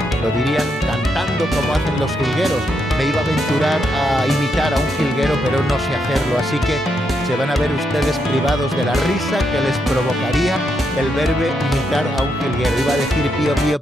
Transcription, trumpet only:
Already playing: B4
0.35 A4
0.82 C#5
1.04 E5
1.38 D5
1.73 B4
2.23 F#4
2.69 A4
3.38 B4
3.61 A4
5.24 G#4
5.48 F#4
5.71 F4
6.17 E4
6.40 F4
6.64 A4
6.87 F4
7.32 E4
7.57 D4
8.97 E4
9.19 E4
9.40 D4
9.87 C#4
10.11 D4
10.33 F#4
10.57 D4
11.03 C#4
11.26 B3
12.65 B4
13.09 A4
13.32 A4
13.55 G4

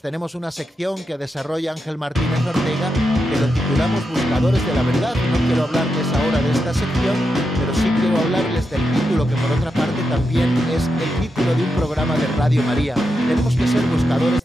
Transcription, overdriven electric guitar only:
2.16 E2 B2 E3
2.37 muted overdriven electric guitar stroke
2.55 F#2 C#3 F#3
2.97 D3 A3 D4
3.17 E2 B2 E3
3.37 E2 B2
3.58 F#2 C#3 F#3
3.77 A2 E3 A3
3.97 muted overdriven electric guitar stroke
4.17 E2 B2 E3
4.37 E2 B2
4.56 G#2 D#3 G#3
4.73 E2 B2 E3
4.96 muted overdriven electric guitar stroke
5.15 B2 F#3 B3
5.36 E2 B2 E3
5.56 muted overdriven electric guitar stroke
5.75 F#2 C#3 F#3
6.16 D3 A3 D4
6.35 E2 B2 E3
6.55 E2 B2
6.76 F#2 C#3 F#3
6.95 B2 F#3 B3
7.35 F#2 C#3 F#3
7.76 A2 E3 A3
8.16 F#2 C#3 F#3
8.34 A2 E3 A3
8.74 E2 B2 E3
8.94 G#2 D#3 G#3
9.17 E2 B2
9.35 E2 B2 E3
9.56 muted overdriven electric guitar stroke
9.75 G#2 D#3 G#3
9.95 E2 B2 E3
10.16 E2 B2
10.35 B2 F#3 B3
10.56 E2 B2 E3
10.97 F#2 C#3 F#3
11.15 muted overdriven electric guitar stroke
11.37 E2 B2 E3
11.56 F#2 C#3 F#3
11.99 E2 B2 E3
12.17 G#2 D#3 G#3
12.38 E2 B2
12.57 E2 B2 E3
12.79 muted overdriven electric guitar stroke
12.97 G#2 D#3 G#3
13.17 E2 B2 E3
13.39 E2 B2
13.59 B2 F#3 B3
13.79 E2 B2 E3
14.20 B2 F#3 B3

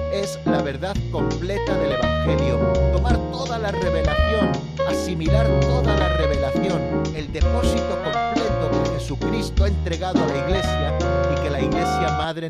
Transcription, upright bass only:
Already playing: D#2
0.95 A#1
1.90 muted upright bass stroke
2.03 D#2
2.74 C#2
3.10 D#2
3.83 D2
4.18 D#2
5.26 C#2
6.34 D#2
7.17 F#2
7.29 E2
7.41 D#2
8.49 A#1
9.57 D#2
10.51 A#2
10.64 D#2
11.72 D#2

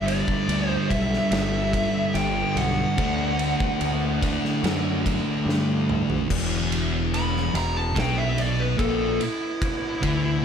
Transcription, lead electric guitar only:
0.07 D5
0.69 C5
0.90 E5
1.31 E5
2.14 G5
2.58 F#5
7.14 B5
7.56 A#5
7.77 A5
7.99 G5
8.18 E5
8.40 D5
8.60 B4
8.79 A4
9.21 E4

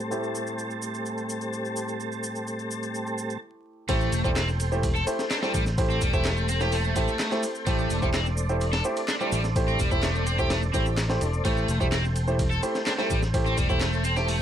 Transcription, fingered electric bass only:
3.89 A1
4.12 E1
5.54 A1
6.02 E1
6.96 A1
7.67 A1
7.90 E1
9.32 A1
9.79 E1
10.74 A1
11.21 E1
11.45 A1
11.68 E1
13.10 A1
13.57 E1

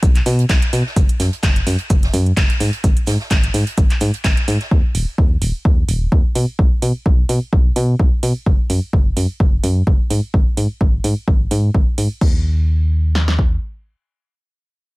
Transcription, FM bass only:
0.03 B1
0.26 B2
0.49 B1
0.73 B2
0.96 F#1
1.20 F#2
1.43 F#1
1.67 F#2
1.90 F#1
2.14 F#2
2.37 F#1
2.60 G#2
2.84 G#1
3.07 G#2
3.31 G#1
3.54 G#2
3.78 G#1
4.01 G#2
4.24 G#1
4.48 G#2
4.71 D#2
4.95 D#1
5.18 D#2
5.42 D#1
5.65 D#2
5.89 D#1
6.12 D#2
6.35 B2
6.59 B1
6.82 B2
7.06 B1
7.29 B2
7.53 B1
7.76 B2
8.00 B1
8.23 B2
8.46 F#1
8.70 F#2
8.93 F#1
9.17 F#2
9.40 F#1
9.64 F#2
9.87 F#1
10.10 G#2
10.34 G#1
10.57 G#2
10.81 G#1
11.04 G#2
11.28 G#1
11.51 G#2
11.74 G#1
11.98 G#2
12.21 D#2

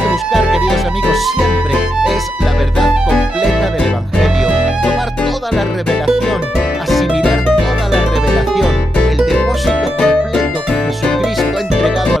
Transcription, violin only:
0.00 B5
0.21 A5
0.55 B5
0.68 G5
0.89 B5
1.24 C6
1.39 B5
1.74 C6
1.93 A5
2.06 B5
2.76 A5
2.97 G5
3.10 G#5
3.33 E5
4.14 E5
4.68 G#5

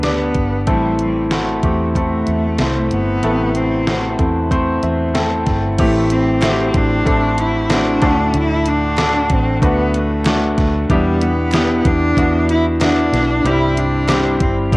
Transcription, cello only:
0.04 B3
0.69 G3
1.01 G3
1.33 A3
1.97 A3
2.93 B3
3.57 C4
5.80 A3
6.12 C4
6.76 D4
7.41 E4
7.71 D4
8.36 E4
8.68 D4
9.32 C4
9.65 B3
9.96 A3
10.91 G3
11.23 B3
11.87 D4
12.50 E4
12.82 D4
13.46 E4
13.78 D4
14.42 C4

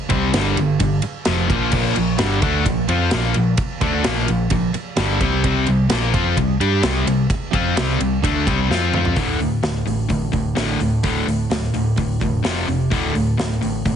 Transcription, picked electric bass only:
0.10 C2
0.33 G1
0.57 G1
0.80 G1
1.27 F1
1.49 A#1
1.73 A#1
1.96 A#1
2.19 G1
2.42 D2
2.66 A#1
2.88 F2
3.13 A#1
3.36 A#1
3.82 D2
4.05 A#1
4.29 A#1
4.51 A#1
4.74 muted picked electric bass stroke
4.97 G1
5.21 C2
5.44 C2
5.68 C2
5.91 A#1
6.14 F2
6.37 C2
6.60 G2
6.83 C2
7.06 C2
7.53 F2
7.77 C2
8.00 C2
8.23 D2
8.47 C2
8.70 F2
8.93 F2
9.17 D1
9.39 D1
9.63 D1
9.86 A1
10.10 A1
10.33 D1
10.56 A1
10.80 D1
11.03 D1
11.26 D1
11.50 D1
11.73 D1
11.98 D2
12.21 E1
12.43 F1
12.68 F1
12.92 D1
13.15 D1
13.38 D1
13.62 A1
13.85 A1

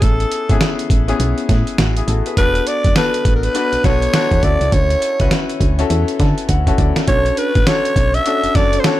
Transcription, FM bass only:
0.02 A1
0.50 G#1
0.90 A1
1.20 B1
1.49 A2
1.78 A1
2.08 A1
2.37 E1
2.85 F#1
3.25 A1
3.73 B1
3.84 B1
4.31 E2
4.43 D2
4.61 C#2
4.72 D2
5.20 C#2
5.60 D2
5.90 E2
6.20 D3
6.49 D2
6.78 D2
7.08 B1
7.55 A1
7.96 B1
8.44 F#1
8.55 F#1

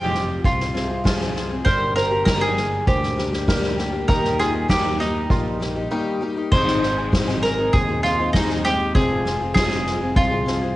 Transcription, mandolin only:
0.00 G4
0.45 F4
1.65 C5
1.96 A#4
2.25 A#4
2.41 G#4
2.88 G4
4.08 A#4
4.39 G#4
4.70 G4
5.00 D#4
6.52 C5
7.43 A#4
7.73 G#4
8.03 F4
8.33 D#4
8.65 G4
8.95 G#4
9.54 G#4
10.16 F4

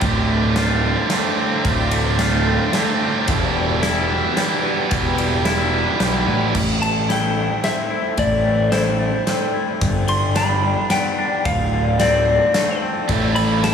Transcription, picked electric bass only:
0.02 D1
1.65 D1
3.28 E1
4.91 E1
6.00 B1
6.27 A1
6.55 A1
8.17 A1
9.81 G1
11.45 D1
13.09 A1

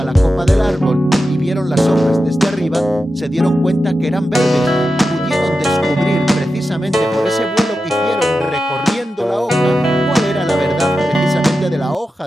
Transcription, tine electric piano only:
Already playing: D3 F#3 B3 C#4 F#4
0.79 D3 F#3 B3 C#4 F#4
1.76 E3 A3 B3 C#4 G4
1.85 G#4
3.37 E3 A3 B3 C#4 G#4
4.34 D3 F#3 B3 C#4 F#4
5.96 D3 F#3 B3 F#4 C#5
9.50 D3 F#3 B3 C#4 F#4
11.12 D3 F#3 B3 F#4 C#5

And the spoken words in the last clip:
a la copa del árbol y vieron las hojas desde arriba, se dieron cuenta que eran verdes. Pudieron descubrir precisamente por ese vuelo que hicieron recorriendo la hoja cuál era la verdad precisamente de la hoja